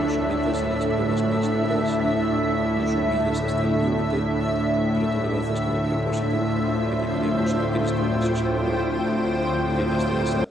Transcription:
0.00 1.23 A1 soft
0.00 10.44 D2 medium
0.00 10.44 A2 medium
0.00 7.23 D4 medium
0.00 10.44 F4 soft
0.00 6.13 A4 medium
0.00 6.81 E5 medium
4.86 10.44 F4 medium
5.66 10.44 C5 medium
6.84 10.44 G5 medium

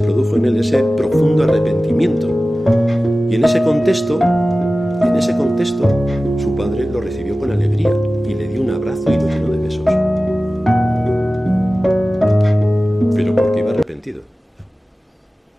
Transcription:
0.00 1.09 G#2 soft
0.00 0.59 G#4 soft
0.00 0.74 D#5 medium
0.35 0.97 A#3 soft
0.74 1.36 G#4 soft
0.74 1.13 C5 medium
1.12 1.74 D#3 soft
1.12 1.50 A#4 medium
1.48 2.11 G#4 soft
1.48 2.66 C5 medium
1.89 2.51 A#3 soft
2.29 2.67 G#4 soft
2.66 4.19 A#2 medium
2.66 3.44 C#5 medium
3.04 3.67 F4 soft
3.43 4.07 A#3 medium
3.43 4.22 D#5 medium
3.82 4.46 F4 soft
4.21 4.86 F3 soft
4.21 5.01 F5 medium
4.61 5.26 F4 soft
5.01 5.67 A#3 soft
5.01 5.83 D#5 medium
5.43 5.84 F4 soft
5.83 7.42 C#2 soft
5.83 7.86 C#5 medium
6.25 6.90 F4 soft
6.65 7.29 G#3 soft
7.06 7.70 F4 soft
7.47 8.11 G#2 soft
7.85 8.52 F4 soft
7.85 9.08 C5 medium
8.26 8.92 G#3 soft
8.67 9.08 F4 soft
9.06 10.63 D#2 soft
9.06 9.87 C#5 medium
9.46 10.11 F#4 soft
9.86 10.52 F#3 soft
9.86 10.67 D#5 medium
10.27 10.91 F#4 soft
10.66 11.30 A#2 soft
10.66 11.85 F#5 medium
11.06 11.70 F#4 soft
11.46 12.09 F#3 soft
11.84 12.24 F#4 soft
11.84 12.24 C#5 medium
12.21 13.75 G#2 medium
12.21 13.39 D#5 medium
12.61 13.24 G#4 soft
13.01 13.63 A#3 medium
13.37 13.83 G#4 medium
13.37 13.78 C5 medium
13.77 13.83 D#3 soft
13.77 13.83 A#4 medium

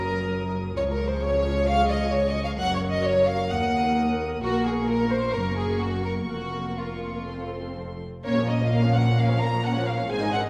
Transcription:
0.00 0.73 F#1 medium
0.00 0.73 F#2 medium
0.00 0.73 F#3 medium
0.00 0.52 A#4 medium
0.00 0.73 A#4 medium
0.00 0.73 D#6 medium
0.76 2.56 C#2 medium
0.76 2.55 F3 medium
0.76 2.55 G#4 medium
0.76 0.83 C#5 medium
0.76 3.48 C#6 medium
0.93 1.07 A#4 medium
1.08 1.23 C5 medium
1.21 1.67 C#5 medium
1.67 1.90 F5 loud
1.90 2.13 D#5 medium
2.12 2.28 C#5 medium
2.29 2.44 D#5 medium
2.44 2.50 F5 medium
2.59 3.50 F#1 medium
2.59 3.50 F#2 medium
2.59 3.48 F#3 medium
2.59 6.27 A#4 medium
2.59 2.74 F#5 loud
2.75 2.81 C#5 medium
2.91 3.05 D#5 medium
3.05 3.28 C#5 medium
3.27 3.51 F5 loud
3.51 4.44 D#2 medium
3.51 7.24 A#3 medium
3.51 4.20 F#5 medium
3.51 4.40 D#6 medium
4.43 5.34 A#1 medium
4.43 5.34 A#2 medium
4.43 4.65 F#4 loud
4.43 7.24 C#6 medium
4.66 4.89 G#4 medium
4.88 5.12 A#4 medium
5.11 5.35 C5 medium
5.34 6.31 F#1 medium
5.34 6.31 F#2 medium
5.34 5.58 A#4 medium
5.58 5.82 G#4 medium
5.81 6.06 F#4 medium
6.05 6.13 A#4 medium
6.28 8.01 F1 medium
6.28 8.01 F2 medium
6.28 6.77 F#4 medium
6.28 7.24 A#4 soft
6.78 7.76 F4 medium
7.27 8.00 C4 soft
7.27 8.00 A4 soft
7.27 8.00 C6 soft
8.24 10.06 A#1 medium
8.24 10.06 A#2 medium
8.24 8.35 A#3 medium
8.24 8.36 C#4 medium
8.24 8.35 A#4 medium
8.24 8.47 C#5 loud
8.36 8.48 F3 medium
8.36 8.47 A#3 medium
8.36 8.48 C#4 medium
8.36 8.48 C#5 medium
8.47 8.59 A#3 medium
8.47 8.58 A#3 medium
8.47 8.60 C#4 medium
8.47 8.59 A#4 medium
8.47 8.72 D#5 medium
8.59 8.71 F3 medium
8.59 8.70 A#3 medium
8.59 8.71 C#4 medium
8.59 8.71 C#5 medium
8.70 8.82 A#3 medium
8.70 8.82 C#4 medium
8.70 8.82 A#4 medium
8.70 8.95 F5 loud
8.82 8.95 F3 medium
8.82 8.93 A#3 medium
8.82 8.94 C#4 medium
8.82 8.95 C#5 soft
8.94 9.06 A#3 medium
8.94 9.07 A#3 medium
8.94 9.06 C#4 medium
8.94 9.07 A#4 medium
8.94 9.18 F#5 medium
9.06 9.18 F3 medium
9.06 9.17 A#3 medium
9.06 9.18 C#4 medium
9.06 9.18 C#5 medium
9.18 9.28 A#3 medium
9.18 9.29 A#3 medium
9.18 9.29 C#4 medium
9.18 9.29 A#4 medium
9.18 9.41 F5 loud
9.29 9.41 F3 medium
9.29 9.40 A#3 medium
9.29 9.41 C#4 medium
9.29 9.41 C#5 medium
9.40 9.52 A#3 medium
9.40 9.53 C#4 medium
9.40 9.52 A#4 medium
9.40 9.64 A#5 loud
9.52 9.64 F3 medium
9.52 9.63 A#3 medium
9.52 9.64 C#4 medium
9.52 9.64 C#5 medium
9.63 9.74 A#3 medium
9.63 9.75 A#3 medium
9.63 9.75 C#4 medium
9.63 9.74 A#4 medium
9.63 9.87 F#5 loud
9.73 9.87 F3 medium
9.73 9.86 A#3 medium
9.73 9.86 C#4 medium
9.73 9.86 C#5 medium
9.85 9.97 A#3 medium
9.85 9.98 A#3 medium
9.85 9.99 C#4 medium
9.85 9.98 A#4 medium
9.85 10.10 F5 medium
9.97 10.10 F3 medium
9.97 10.10 A#3 medium
9.97 10.09 C#4 medium
9.97 10.09 C#5 medium
10.09 10.49 G#1 medium
10.09 10.49 G#2 medium
10.09 10.21 D#3 medium
10.09 10.21 C4 medium
10.09 10.20 G#4 medium
10.09 10.20 C5 medium
10.09 10.32 G#5 loud
10.20 10.33 G#3 medium
10.20 10.32 D#4 medium
10.20 10.33 D#4 medium
10.20 10.32 D#5 medium
10.31 10.44 D#3 medium
10.31 10.44 C4 medium
10.31 10.43 G#4 medium
10.31 10.43 C5 medium
10.31 10.41 F#5 loud
10.42 10.49 G#3 medium
10.42 10.49 D#4 medium
10.42 10.49 D#5 medium

